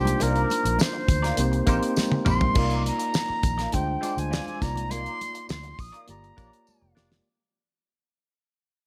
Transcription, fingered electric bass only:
0, 0, Header, 1, 3, 480
1, 0, Start_track
1, 0, Key_signature, -3, "minor"
1, 0, Tempo, 587659
1, 172, Time_signature, 4, 2, 24, 8
1, 7239, End_track
2, 0, Start_track
2, 0, Title_t, "Fingered electric bass"
2, 0, Program_c, 0, 33
2, 0, Note_on_c, 0, 36, 89
2, 112, Note_off_c, 0, 36, 0
2, 180, Note_on_c, 0, 36, 107
2, 358, Note_off_c, 0, 36, 0
2, 531, Note_on_c, 0, 34, 95
2, 622, Note_off_c, 0, 34, 0
2, 888, Note_on_c, 0, 38, 87
2, 1070, Note_off_c, 0, 38, 0
2, 1125, Note_on_c, 0, 36, 100
2, 1308, Note_off_c, 0, 36, 0
2, 1365, Note_on_c, 0, 34, 104
2, 1458, Note_off_c, 0, 34, 0
2, 1851, Note_on_c, 0, 34, 81
2, 2032, Note_off_c, 0, 34, 0
2, 2091, Note_on_c, 0, 36, 94
2, 2363, Note_off_c, 0, 36, 0
2, 2804, Note_on_c, 0, 34, 84
2, 2988, Note_off_c, 0, 34, 0
2, 3051, Note_on_c, 0, 38, 93
2, 3232, Note_off_c, 0, 38, 0
2, 3408, Note_on_c, 0, 38, 90
2, 3590, Note_off_c, 0, 38, 0
2, 3771, Note_on_c, 0, 36, 93
2, 4133, Note_off_c, 0, 36, 0
2, 4495, Note_on_c, 0, 38, 93
2, 4675, Note_off_c, 0, 38, 0
2, 4725, Note_on_c, 0, 34, 82
2, 4818, Note_off_c, 0, 34, 0
2, 4972, Note_on_c, 0, 31, 79
2, 5153, Note_off_c, 0, 31, 0
2, 5212, Note_on_c, 0, 34, 80
2, 5303, Note_off_c, 0, 34, 0
2, 5570, Note_on_c, 0, 29, 81
2, 5662, Note_off_c, 0, 29, 0
2, 5698, Note_on_c, 0, 29, 73
2, 5877, Note_off_c, 0, 29, 0
2, 7239, End_track
3, 0, Start_track
3, 0, Title_t, "Muted fingered electric bass strokes"
3, 2694, Note_on_c, 9, 29, 47
3, 2775, Note_off_c, 9, 29, 0
3, 7239, End_track
0, 0, End_of_file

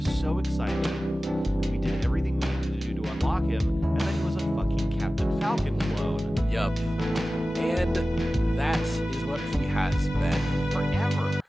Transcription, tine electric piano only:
0, 0, Header, 1, 2, 480
1, 0, Start_track
1, 0, Key_signature, 0, "minor"
1, 0, Tempo, 789474
1, 35, Time_signature, 4, 2, 24, 8
1, 6934, End_track
2, 0, Start_track
2, 0, Title_t, "Tine electric piano"
2, 0, Program_c, 0, 4
2, 0, Control_c, 0, 64, 127
2, 39, Note_on_c, 0, 52, 76
2, 41, Note_on_c, 0, 55, 73
2, 44, Control_c, 0, 64, 0
2, 45, Note_on_c, 0, 60, 69
2, 46, Note_on_c, 0, 62, 90
2, 152, Control_c, 0, 64, 127
2, 376, Note_off_c, 0, 52, 0
2, 377, Note_off_c, 0, 55, 0
2, 379, Note_off_c, 0, 60, 0
2, 379, Note_off_c, 0, 62, 0
2, 407, Note_on_c, 0, 52, 82
2, 411, Note_on_c, 0, 55, 77
2, 413, Note_on_c, 0, 60, 73
2, 415, Note_on_c, 0, 67, 94
2, 730, Note_off_c, 0, 52, 0
2, 732, Note_off_c, 0, 55, 0
2, 732, Note_off_c, 0, 60, 0
2, 734, Note_off_c, 0, 67, 0
2, 755, Note_on_c, 0, 52, 77
2, 760, Note_on_c, 0, 55, 69
2, 768, Note_on_c, 0, 60, 72
2, 772, Note_on_c, 0, 62, 85
2, 1929, Note_off_c, 0, 52, 0
2, 1931, Note_off_c, 0, 55, 0
2, 1935, Note_off_c, 0, 60, 0
2, 1937, Note_off_c, 0, 62, 0
2, 1957, Note_on_c, 0, 52, 68
2, 1960, Note_on_c, 0, 56, 67
2, 1962, Note_on_c, 0, 61, 68
2, 1963, Control_c, 0, 64, 0
2, 1965, Note_on_c, 0, 64, 80
2, 2081, Control_c, 0, 64, 127
2, 2295, Note_off_c, 0, 52, 0
2, 2296, Note_off_c, 0, 56, 0
2, 2297, Note_off_c, 0, 61, 0
2, 2299, Note_off_c, 0, 64, 0
2, 2325, Note_on_c, 0, 49, 77
2, 2326, Note_on_c, 0, 56, 70
2, 2329, Note_on_c, 0, 61, 68
2, 2333, Note_on_c, 0, 64, 84
2, 2649, Note_off_c, 0, 49, 0
2, 2649, Note_off_c, 0, 56, 0
2, 2650, Note_off_c, 0, 61, 0
2, 2653, Note_off_c, 0, 64, 0
2, 2674, Note_on_c, 0, 52, 67
2, 2675, Note_on_c, 0, 56, 60
2, 2679, Note_on_c, 0, 61, 58
2, 2682, Note_on_c, 0, 64, 74
2, 3133, Note_off_c, 0, 52, 0
2, 3133, Note_off_c, 0, 56, 0
2, 3135, Note_off_c, 0, 61, 0
2, 3136, Note_off_c, 0, 64, 0
2, 3151, Note_on_c, 0, 52, 78
2, 3155, Note_on_c, 0, 56, 78
2, 3159, Note_on_c, 0, 61, 75
2, 3160, Note_on_c, 0, 66, 85
2, 3607, Note_off_c, 0, 52, 0
2, 3609, Note_off_c, 0, 56, 0
2, 3611, Note_off_c, 0, 61, 0
2, 3611, Note_off_c, 0, 66, 0
2, 3634, Note_on_c, 0, 52, 68
2, 3635, Note_on_c, 0, 56, 63
2, 3640, Note_on_c, 0, 61, 60
2, 3641, Note_on_c, 0, 68, 74
2, 3848, Note_off_c, 0, 52, 0
2, 3849, Note_off_c, 0, 56, 0
2, 3851, Note_off_c, 0, 61, 0
2, 3852, Note_off_c, 0, 68, 0
2, 3872, Note_on_c, 0, 52, 81
2, 3873, Note_on_c, 0, 57, 70
2, 3876, Note_on_c, 0, 59, 72
2, 3879, Note_on_c, 0, 64, 84
2, 3884, Control_c, 0, 64, 0
2, 3975, Control_c, 0, 64, 127
2, 4213, Note_off_c, 0, 52, 0
2, 4213, Note_off_c, 0, 57, 0
2, 4215, Note_off_c, 0, 59, 0
2, 4216, Note_off_c, 0, 64, 0
2, 4245, Note_on_c, 0, 52, 84
2, 4249, Note_on_c, 0, 57, 77
2, 4251, Note_on_c, 0, 59, 78
2, 4253, Note_on_c, 0, 69, 93
2, 4569, Note_off_c, 0, 52, 0
2, 4571, Note_off_c, 0, 57, 0
2, 4571, Note_off_c, 0, 59, 0
2, 4573, Note_off_c, 0, 69, 0
2, 4587, Note_on_c, 0, 52, 78
2, 4593, Note_on_c, 0, 57, 69
2, 4599, Note_on_c, 0, 59, 67
2, 4604, Note_on_c, 0, 64, 91
2, 5765, Note_off_c, 0, 52, 0
2, 5768, Note_off_c, 0, 57, 0
2, 5771, Note_off_c, 0, 59, 0
2, 5773, Note_off_c, 0, 64, 0
2, 5796, Note_on_c, 0, 50, 75
2, 5796, Note_on_c, 0, 55, 68
2, 5800, Note_on_c, 0, 59, 70
2, 5803, Control_c, 0, 64, 0
2, 5803, Note_on_c, 0, 62, 80
2, 5926, Control_c, 0, 64, 127
2, 6134, Note_off_c, 0, 50, 0
2, 6134, Note_off_c, 0, 55, 0
2, 6137, Note_off_c, 0, 59, 0
2, 6138, Note_off_c, 0, 62, 0
2, 6170, Note_on_c, 0, 50, 77
2, 6174, Note_on_c, 0, 55, 68
2, 6175, Note_on_c, 0, 59, 66
2, 6179, Note_on_c, 0, 62, 85
2, 6491, Note_off_c, 0, 50, 0
2, 6493, Note_off_c, 0, 55, 0
2, 6493, Note_off_c, 0, 59, 0
2, 6496, Note_off_c, 0, 62, 0
2, 6514, Note_on_c, 0, 50, 69
2, 6519, Note_on_c, 0, 55, 64
2, 6525, Note_on_c, 0, 59, 63
2, 6530, Note_on_c, 0, 62, 74
2, 6934, Note_off_c, 0, 50, 0
2, 6934, Note_off_c, 0, 55, 0
2, 6934, Note_off_c, 0, 59, 0
2, 6934, Note_off_c, 0, 62, 0
2, 6934, End_track
0, 0, End_of_file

